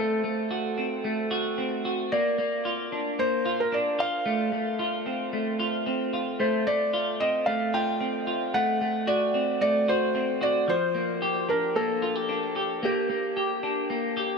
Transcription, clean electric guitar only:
0.00 0.23 A3 medium
0.00 0.54 C4 medium
0.24 1.03 A3 medium
0.51 1.30 F#4 medium
0.78 1.57 C4 medium
1.04 2.11 A3 medium
1.31 1.84 F#4 medium
1.58 2.17 C4 medium
1.85 2.17 F#4 medium
2.12 2.37 A#3 medium
2.38 3.18 A#3 medium
2.65 3.45 F4 medium
2.92 3.72 D4 medium
3.19 4.25 A#3 medium
3.45 3.98 F4 medium
3.72 5.06 D4 medium
3.99 4.79 F4 medium
4.26 4.52 A3 medium
4.52 5.32 A3 medium
4.79 5.59 F4 medium
5.06 5.86 C4 medium
5.33 6.39 A3 medium
5.59 6.13 F4 medium
5.86 7.20 C4 medium
6.13 6.93 F4 medium
6.40 6.66 A3 medium
6.67 7.47 A3 medium
6.93 7.73 F4 medium
7.20 8.00 C4 medium
7.47 8.54 A3 medium
7.74 8.26 F4 medium
8.01 9.10 C4 medium
8.27 8.59 F4 medium
8.54 8.80 A3 medium
8.81 9.60 A3 medium
9.07 9.87 F#4 medium
9.34 10.14 C4 medium
9.61 10.74 A3 medium
9.88 10.40 F#4 medium
10.15 10.74 C4 medium
10.41 10.74 F#4 medium
10.68 12.82 F3 medium
10.95 11.75 A#3 medium
11.22 12.02 G4 medium
11.49 12.29 D4 medium
11.76 12.82 A#3 medium
12.02 12.16 F4 medium
12.16 12.55 G4 medium
12.29 13.63 D4 medium
12.56 13.36 G4 medium
12.83 13.09 A#3 medium
13.09 13.90 A#3 medium
13.37 14.16 G4 medium
13.63 14.37 D4 medium
13.90 14.37 A#3 medium
14.17 14.37 G4 medium

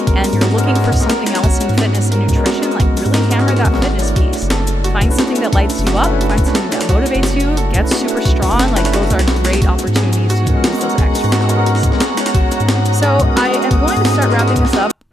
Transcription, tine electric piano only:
0.00 0.55 G#3 medium
0.00 0.56 B3 medium
0.00 0.56 C#4 medium
0.00 0.57 F#4 medium
0.00 0.58 A#4 loud
0.57 0.64 G#3 loud
0.57 0.64 B3 medium
0.57 0.65 C#4 medium
0.57 0.65 F#4 medium
0.57 0.66 A#4 loud
0.65 0.99 G#3 medium
0.65 0.99 B3 medium
0.65 0.99 C#4 medium
0.65 1.00 F#4 medium
0.65 1.00 A#4 loud
1.00 1.08 G#3 medium
1.00 1.09 B3 medium
1.00 1.09 C#4 medium
1.00 1.09 F#4 medium
1.00 1.10 A#4 loud
1.24 2.25 G#3 medium
1.24 2.26 B3 medium
1.24 2.27 C#4 medium
1.28 2.28 F#4 medium
1.28 2.28 C#5 medium
2.27 2.35 G#3 medium
2.27 2.35 B3 medium
2.27 2.35 C#4 medium
2.27 2.36 F#4 medium
2.27 2.36 A#4 medium
2.36 2.59 G#3 medium
2.36 2.60 B3 medium
2.36 2.61 C#4 medium
2.36 2.61 F#4 medium
2.36 2.62 A#4 medium
2.60 3.27 G#3 medium
2.60 3.28 B3 medium
2.60 3.29 C#4 medium
2.64 3.30 F#4 medium
2.64 3.30 A#4 medium
3.30 3.37 G#3 loud
3.30 3.37 B3 medium
3.30 3.38 C#4 medium
3.30 3.38 F#4 medium
3.30 3.38 A#4 loud
3.38 3.71 G#3 medium
3.38 3.72 B3 medium
3.38 3.72 C#4 medium
3.38 3.72 F#4 medium
3.38 3.73 A#4 loud
3.72 3.81 G#3 medium
3.72 3.81 B3 medium
3.72 3.82 C#4 medium
3.72 3.82 F#4 medium
3.72 3.82 A#4 medium
3.96 4.98 A3 medium
3.96 4.99 D4 medium
3.96 4.99 C#5 medium
4.01 5.00 E4 medium
4.01 5.01 D5 loud
5.00 5.07 A3 medium
5.00 5.08 C#4 medium
5.00 5.08 D4 medium
5.00 5.08 E4 medium
5.00 5.09 B4 medium
5.09 5.31 A3 medium
5.09 5.33 C#4 medium
5.09 5.34 D4 medium
5.09 5.34 E4 medium
5.09 5.34 B4 medium
5.33 6.00 A3 medium
5.33 6.01 C#4 medium
5.33 6.02 D4 medium
5.37 6.03 E4 medium
5.37 6.03 B4 medium
6.02 6.10 A3 loud
6.02 6.10 C#4 medium
6.02 6.10 D4 medium
6.02 6.11 E4 medium
6.02 6.11 B4 loud
6.11 6.44 A3 loud
6.11 6.44 C#4 medium
6.11 6.45 D4 medium
6.11 6.45 E4 medium
6.11 6.45 B4 loud
6.45 6.54 A3 medium
6.45 6.54 C#4 medium
6.45 6.54 D4 medium
6.45 6.55 E4 medium
6.45 6.55 B4 loud
6.69 7.71 A3 medium
6.69 7.72 D4 medium
6.69 7.72 C#5 medium
6.74 7.73 E4 medium
6.74 7.74 D5 loud
7.73 7.80 A3 medium
7.73 7.80 C#4 medium
7.73 7.81 D4 medium
7.73 7.81 E4 medium
7.73 7.82 B4 medium
7.81 8.04 A3 medium
7.81 8.06 C#4 medium
7.81 8.06 D4 medium
7.81 8.07 E4 medium
7.81 8.07 B4 medium
8.05 8.73 A3 medium
8.05 8.74 C#4 medium
8.05 8.75 D4 medium
8.10 8.75 E4 medium
8.10 8.76 B4 loud
8.75 8.82 A3 loud
8.75 8.83 C#4 medium
8.75 8.83 D4 medium
8.75 8.83 E4 medium
8.75 8.84 B4 loud
8.84 9.17 A3 medium
8.84 9.17 C#4 medium
8.84 9.18 D4 medium
8.84 9.18 E4 medium
8.84 9.18 B4 loud
9.42 10.43 G#3 medium
9.42 10.44 B3 medium
9.42 10.45 C#4 medium
9.46 10.46 F#4 medium
9.46 10.46 G#4 medium
10.45 10.53 G#3 medium
10.45 10.53 B3 medium
10.45 10.53 C#4 medium
10.45 10.54 F#4 medium
10.45 10.54 A#4 medium
10.54 10.77 G#3 medium
10.54 10.78 B3 medium
10.54 10.79 C#4 medium
10.54 10.79 F#4 medium
10.54 10.80 A#4 medium
10.78 11.46 G#3 medium
10.78 11.46 B3 medium
10.78 11.47 C#4 medium
10.83 11.48 F#4 medium
10.83 11.49 A#4 medium
11.48 11.55 G#3 loud
11.48 11.55 B3 medium
11.48 11.56 C#4 medium
11.48 11.56 F#4 medium
11.48 11.57 A#4 loud
11.56 11.89 G#3 medium
11.56 11.90 B3 medium
11.56 11.90 C#4 medium
11.56 11.91 F#4 medium
11.56 11.91 A#4 loud
11.90 11.99 G#3 medium
11.90 12.00 B3 medium
11.90 12.00 C#4 medium
11.90 12.00 F#4 medium
11.90 12.01 A#4 loud
12.14 13.16 G#3 medium
12.14 13.17 B3 medium
12.14 13.18 C#4 medium
12.19 13.19 F#4 medium
12.19 13.19 C#5 loud
13.18 13.26 G#3 medium
13.18 13.26 B3 medium
13.18 13.26 C#4 medium
13.18 13.27 F#4 medium
13.18 13.27 A#4 medium
13.27 13.50 G#3 medium
13.27 13.51 B3 medium
13.27 13.52 C#4 medium
13.27 13.52 F#4 medium
13.27 13.53 A#4 medium
13.51 14.18 G#3 medium
13.51 14.19 B3 medium
13.51 14.20 C#4 medium
13.55 14.21 F#4 medium
13.55 14.21 A#4 loud
14.21 14.28 G#3 loud
14.21 14.28 B3 medium
14.21 14.29 C#4 medium
14.21 14.29 F#4 medium
14.21 14.29 A#4 loud
14.29 14.62 G#3 loud
14.29 14.63 B3 medium
14.29 14.63 C#4 medium
14.29 14.63 F#4 medium
14.29 14.64 A#4 loud
14.87 14.91 A3 medium

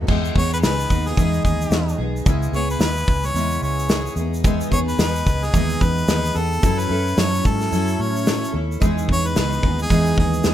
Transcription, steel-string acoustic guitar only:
0.07 0.35 E3 medium
0.07 0.35 G#3 medium
0.07 0.35 B3 medium
0.07 0.35 D#4 medium
0.07 0.34 G#4 medium
0.35 0.62 B3 soft
0.35 0.62 D#4 medium
0.35 0.62 G#4 medium
0.62 0.90 G#3 medium
0.62 0.90 B3 medium
0.62 0.89 D#4 medium
0.62 0.88 G#4 medium
0.89 1.16 B3 soft
0.89 1.16 D#4 medium
0.89 1.17 G#4 medium
1.16 1.76 E3 medium
1.16 1.71 G#3 medium
1.16 1.72 B3 medium
1.16 1.72 D#4 medium
1.16 1.73 G#4 medium
1.71 1.99 G#3 medium
1.71 1.99 B3 medium
1.71 1.98 D#4 medium
1.71 1.97 G#4 medium
1.98 2.25 B3 soft
1.98 2.26 D#4 medium
1.98 2.26 G#4 medium
2.26 2.53 C#3 medium
2.26 2.54 G#3 medium
2.26 2.54 B3 medium
2.26 2.53 E4 medium
2.26 2.52 G#4 medium
2.53 2.80 B3 medium
2.53 2.81 E4 medium
2.53 2.81 G#4 medium
2.81 3.35 G#3 medium
2.81 3.35 B3 medium
2.81 3.36 E4 medium
2.81 3.36 G#4 medium
3.35 3.90 C#3 medium
3.35 3.89 G#3 medium
3.35 3.89 B3 medium
3.35 3.90 E4 medium
3.35 3.91 G#4 medium
3.89 4.17 G#3 medium
3.89 4.17 B3 medium
3.89 4.17 E4 medium
3.89 4.15 G#4 medium
4.16 4.43 B3 soft
4.16 4.44 D#4 soft
4.16 4.44 G#4 medium
4.44 4.71 E3 medium
4.44 4.72 G#3 medium
4.44 4.72 B3 medium
4.44 4.70 D#4 loud
4.44 4.70 G#4 loud
4.71 4.98 B3 soft
4.71 4.99 D#4 medium
4.71 4.99 G#4 medium
4.98 5.53 G#3 medium
4.98 5.53 B3 medium
4.98 5.53 D#4 medium
4.98 5.54 G#4 medium
5.53 6.12 E3 medium
5.53 6.06 G#3 medium
5.53 6.07 B3 medium
5.53 6.08 D#4 medium
5.53 6.08 G#4 medium
6.08 6.35 G#3 medium
6.08 6.35 B3 medium
6.08 6.34 D#4 medium
6.08 6.33 G#4 medium
6.35 6.62 B3 soft
6.35 6.62 D#4 medium
6.35 6.62 G#4 medium
6.62 6.90 F#3 medium
6.62 6.90 C#4 medium
6.62 6.89 E4 medium
6.62 6.88 A4 medium
6.89 7.17 C#4 soft
6.89 7.17 E4 medium
6.89 7.17 A4 medium
7.17 7.70 F#3 medium
7.17 7.70 C#4 medium
7.17 7.72 E4 medium
7.17 7.71 A4 medium
7.71 8.25 F#3 medium
7.71 8.26 C#4 medium
7.71 8.27 E4 medium
7.71 8.26 A4 medium
8.26 8.54 F#3 medium
8.26 8.53 C#4 medium
8.26 8.52 E4 medium
8.26 8.51 A4 medium
8.52 8.81 C#4 soft
8.52 8.81 E4 soft
8.52 8.81 A4 soft
8.80 9.08 E3 medium
8.80 9.09 G#3 medium
8.80 9.09 B3 medium
8.80 9.08 D#4 loud
8.80 9.07 G#4 medium
9.08 9.34 B3 soft
9.08 9.35 D#4 medium
9.08 9.36 G#4 medium
9.35 9.63 G#3 medium
9.35 9.63 B3 medium
9.35 9.62 D#4 medium
9.35 9.61 G#4 medium
9.62 9.89 B3 soft
9.62 9.90 D#4 medium
9.62 9.90 G#4 medium
9.90 10.49 E3 medium
9.90 10.44 G#3 medium
9.90 10.45 B3 medium
9.90 10.45 D#4 medium
9.90 10.46 G#4 medium
10.44 10.54 G#3 medium
10.44 10.54 B3 medium
10.44 10.54 D#4 medium
10.44 10.54 G#4 medium

